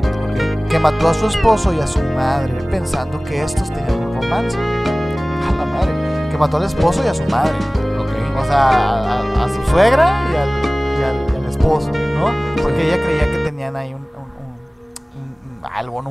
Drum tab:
HH |x-x-x-x-x-x-|x-x-x-x-x-x-|x-x-x-x-x-x-|x-x-x-------|
SD |------r-----|------r-----|------r-----|------oo-ooo|
BD |o---------o-|o---------o-|o---------o-|o-----------|

HH |x-x-x-x-x-x-|x-x-x-x-x-x-|x-x-x-x-x-x-|
SD |------r-----|------r-----|------r-----|
BD |o---------o-|o---------o-|o---------o-|